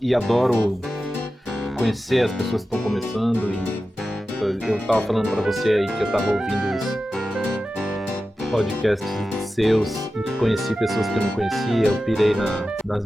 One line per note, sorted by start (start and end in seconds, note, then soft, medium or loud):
0.21 0.71 G2 medium
0.21 0.40 D3 medium
0.21 0.40 F3 medium
0.21 0.41 B3 medium
0.21 0.41 D4 medium
0.21 0.41 G4 medium
0.52 0.63 D3 medium
0.52 0.63 F3 medium
0.52 0.63 B3 medium
0.52 0.63 D4 medium
0.52 0.63 G4 medium
0.83 1.01 D3 medium
0.83 1.33 D3 medium
0.83 1.01 F3 medium
0.83 1.01 B3 medium
0.83 1.02 D4 medium
0.83 1.01 G4 medium
1.02 1.14 B3 soft
1.02 1.13 D4 soft
1.02 1.14 G4 soft
1.14 1.25 D3 medium
1.14 1.25 F3 medium
1.14 1.26 B3 medium
1.14 1.25 D4 medium
1.14 1.26 G4 medium
1.46 1.96 C#2 medium
1.46 1.66 C#3 medium
1.46 1.66 E3 medium
1.46 1.66 B3 medium
1.46 1.66 C#4 medium
1.46 1.67 G4 medium
1.78 1.89 C#3 medium
1.78 1.89 E3 medium
1.78 1.89 B3 medium
1.78 1.89 C#4 medium
1.78 1.89 G4 medium
2.09 2.59 F#2 medium
2.09 2.27 C#3 medium
2.09 2.27 E3 medium
2.09 2.27 A#3 medium
2.09 2.27 C#4 medium
2.09 2.25 F#4 medium
2.27 2.38 A#3 soft
2.27 2.39 C#4 soft
2.27 2.39 F#4 medium
2.39 2.51 C#3 medium
2.39 2.51 E3 medium
2.39 2.51 A#3 medium
2.39 2.51 C#4 medium
2.39 2.51 F#4 medium
2.72 2.92 B2 medium
2.72 3.23 B2 medium
2.72 2.92 F#3 medium
2.72 2.92 A3 medium
2.72 2.92 D4 medium
2.72 2.92 F#4 medium
3.02 3.14 B2 medium
3.02 3.14 F#3 medium
3.02 3.14 A3 medium
3.02 3.14 D4 medium
3.02 3.14 F#4 medium
3.34 3.85 F#2 medium
3.34 3.52 B2 medium
3.34 3.53 F#3 medium
3.34 3.53 A3 medium
3.34 3.53 D4 medium
3.34 3.52 F#4 medium
3.53 3.65 A3 soft
3.53 3.65 D4 soft
3.53 3.65 F#4 medium
3.65 3.77 B2 medium
3.65 3.77 F#3 medium
3.65 3.77 A3 medium
3.65 3.77 D4 medium
3.65 3.77 F#4 medium
3.97 4.23 G#2 medium
3.97 4.17 D#3 medium
3.97 4.17 F#3 medium
3.97 4.17 C4 medium
3.97 4.18 D#4 medium
3.97 4.18 G#4 medium
4.28 4.56 C3 medium
4.28 4.40 D#3 medium
4.28 4.40 F#3 medium
4.28 4.40 C4 medium
4.28 4.40 D#4 medium
4.28 4.40 G#4 medium
4.60 4.88 A#2 medium
4.60 4.78 D#3 medium
4.60 4.79 F#3 medium
4.60 4.79 C4 medium
4.60 4.79 D#4 medium
4.60 4.78 G#4 medium
4.79 4.91 C4 soft
4.79 4.91 D#4 soft
4.79 4.91 G#4 soft
4.92 5.20 G#2 medium
4.92 5.03 D#3 medium
4.92 5.03 F#3 medium
4.92 5.03 C4 medium
4.92 5.03 D#4 medium
4.92 5.03 G#4 medium
5.14 5.42 A4 medium
5.24 5.54 G2 medium
5.24 5.44 D3 medium
5.24 5.44 F3 medium
5.24 5.44 B3 medium
5.24 5.44 D4 medium
5.24 5.44 G4 medium
5.45 5.79 B4 medium
5.56 5.66 D3 medium
5.56 5.66 F3 medium
5.56 5.66 B3 medium
5.56 5.67 D4 medium
5.56 5.67 G4 medium
5.77 6.42 F5 loud
5.87 6.14 A2 medium
5.87 6.05 D3 medium
5.87 6.05 F3 medium
5.87 6.05 B3 medium
5.87 6.05 D4 medium
5.87 6.04 G4 medium
6.05 6.17 B3 soft
6.05 6.17 D4 soft
6.05 6.17 G4 medium
6.18 6.45 B2 medium
6.18 6.29 D3 medium
6.18 6.29 F3 medium
6.18 6.29 B3 medium
6.18 6.29 D4 medium
6.18 6.29 G4 medium
6.40 6.74 G5 loud
6.49 6.99 C3 medium
6.49 6.69 C3 medium
6.49 6.69 G3 medium
6.49 6.69 A#3 medium
6.49 6.69 E4 medium
6.49 6.70 G4 medium
6.73 6.83 E5 medium
6.81 6.92 C3 medium
6.81 6.92 G3 medium
6.81 6.92 A#3 medium
6.81 6.92 E4 medium
6.81 6.92 G4 medium
6.85 7.12 C5 medium
7.12 7.63 G2 medium
7.12 7.30 C3 medium
7.12 7.30 G3 medium
7.12 7.30 A#3 medium
7.12 7.31 E4 medium
7.12 7.30 G4 medium
7.12 7.32 A#4 medium
7.31 7.43 A#3 soft
7.31 7.43 E4 soft
7.31 7.43 G4 medium
7.35 7.66 C5 medium
7.44 7.54 C3 medium
7.44 7.55 G3 medium
7.44 7.55 A#3 medium
7.44 7.55 E4 medium
7.44 7.55 G4 medium
7.65 8.27 D5 medium
7.75 8.26 G2 medium
7.75 7.95 D3 medium
7.75 7.95 F3 medium
7.75 7.96 B3 medium
7.75 7.96 D4 medium
7.75 7.95 G4 medium
8.07 8.18 D3 medium
8.07 8.18 F3 medium
8.07 8.18 B3 medium
8.07 8.18 D4 medium
8.07 8.18 G4 medium
8.39 8.89 D2 medium
8.39 8.56 D3 medium
8.39 8.57 F3 medium
8.39 8.57 B3 medium
8.39 8.57 D4 medium
8.39 8.56 G4 medium
8.57 8.69 B3 soft
8.57 8.69 D4 soft
8.57 8.69 G4 medium
8.70 8.80 D3 medium
8.70 8.80 F3 medium
8.70 8.81 B3 medium
8.70 8.81 D4 medium
8.70 8.81 G4 medium
9.00 9.51 G2 medium
9.00 9.21 D3 medium
9.00 9.21 F3 medium
9.00 9.21 B3 medium
9.00 9.21 D4 medium
9.00 9.22 G4 medium
9.31 9.43 D3 medium
9.31 9.43 F3 medium
9.31 9.43 B3 medium
9.31 9.43 D4 loud
9.31 9.43 G4 medium
9.63 9.93 D2 medium
9.63 9.81 D3 medium
9.63 9.81 F3 medium
9.63 9.81 B3 medium
9.63 9.81 D4 medium
9.63 9.80 G4 medium
9.82 9.94 B3 soft
9.82 9.94 D4 soft
9.82 9.94 G4 medium
9.94 10.05 D3 medium
9.94 10.06 F3 medium
9.94 10.06 B3 medium
9.94 10.06 D4 loud
9.94 10.06 G4 medium
10.14 10.47 A4 medium
10.26 10.76 C3 medium
10.26 10.46 C3 medium
10.26 10.46 G3 medium
10.26 10.46 A#3 medium
10.26 10.47 E4 medium
10.26 10.47 G4 medium
10.46 10.76 A#4 medium
10.57 10.68 C3 medium
10.57 10.69 G3 medium
10.57 10.69 A#3 medium
10.57 10.69 E4 medium
10.57 10.69 G4 medium
10.77 11.36 F5 loud
10.88 11.39 G2 medium
10.88 11.07 C3 medium
10.88 11.07 G3 medium
10.88 11.07 A#3 medium
10.88 11.08 E4 medium
10.88 11.07 G4 medium
11.08 11.20 A#3 soft
11.08 11.20 E4 soft
11.08 11.20 G4 medium
11.20 11.31 C3 medium
11.20 11.32 G3 medium
11.20 11.32 A#3 medium
11.20 11.32 E4 medium
11.20 11.32 G4 medium
11.40 11.73 G5 loud
11.51 12.02 C3 medium
11.51 11.72 C3 medium
11.51 11.73 G3 medium
11.51 11.73 A#3 medium
11.51 11.73 E4 medium
11.51 11.73 G4 medium
11.72 11.87 E5 loud
11.84 11.95 C3 medium
11.84 11.95 G3 medium
11.84 11.95 A#3 medium
11.84 11.95 E4 medium
11.84 11.95 G4 loud
11.84 12.20 C5 medium
12.15 12.66 G2 medium
12.15 12.33 C3 medium
12.15 12.33 G3 medium
12.15 12.33 A#3 medium
12.15 12.33 E4 medium
12.15 12.32 G4 medium
12.15 12.35 A#4 medium
12.34 12.46 A#3 soft
12.34 12.46 E4 medium
12.34 12.46 G4 medium
12.34 12.65 C5 medium
12.46 12.57 C3 medium
12.46 12.57 G3 medium
12.46 12.58 A#3 medium
12.46 12.58 E4 medium
12.46 12.58 G4 medium
12.68 12.81 D5 medium